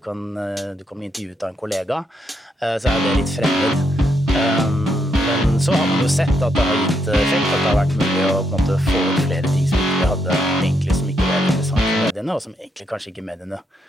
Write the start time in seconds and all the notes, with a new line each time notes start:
0.57 closed hi-hat
1.15 closed hi-hat
1.72 closed hi-hat
2.29 closed hi-hat
2.86 F#2 C#3 F#3, kick, open hi-hat
3.15 F#2 C#3, kick, open hi-hat
3.43 F#2 C#3 F#3, snare, open hi-hat
3.72 F#2 C#3, open hi-hat
4.00 F#2 C#3, kick, open hi-hat
4.28 F#2 C#3 F#3, kick, open hi-hat
4.58 F#2 C#3, snare, open hi-hat
4.86 F#2 C#3, open hi-hat
5.14 F#2 C#3 F#3, kick, open hi-hat
5.42 F#2 C#3, kick, open hi-hat
5.71 F#2 C#3 F#3, snare, open hi-hat
6.00 F#2 C#3, open hi-hat
6.28 F#2 C#3, kick, open hi-hat
6.55 F#2 C#3 F#3, kick
6.60 open hi-hat
6.85 F#2 C#3, snare, open hi-hat
7.13 C#3 G#3 C#4, kick, open hi-hat
7.42 F#2 C#3 F#3, open hi-hat
7.71 F#2 C#3, kick, open hi-hat
7.88 snare
8.00 F#2 C#3 F#3, snare, open hi-hat
8.29 F#2 C#3, open hi-hat
8.58 F#2 C#3, kick, open hi-hat
8.87 F#2 C#3 F#3, kick, open hi-hat
9.16 F#2 C#3, snare, open hi-hat
9.32 snare
9.44 F#2 C#3, open hi-hat
9.72 F#2 C#3 F#3, kick, open hi-hat
10.03 F#2 C#3, kick, open hi-hat
10.30 F#2 C#3 F#3, snare, open hi-hat
10.60 F#2 C#3, open hi-hat
10.90 F#2 C#3, kick, open hi-hat
11.19 F#2 C#3 F#3, kick, open hi-hat
11.48 F#2 C#3, snare, open hi-hat
11.77 A2 E3 A3, kick, open hi-hat
12.07 F#2, open hi-hat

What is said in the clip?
kan, eh, du kan bli intervjuet av en kollega. Uh, så er jo det litt fremmed. Um, men så har man jo sett at det har gitt effekt, at det har vært mulig å på en måte få ut flere ting som ikke vi hadde egentlig som ikke var interessant for mediene, og som egentlig kanskje ikke mediene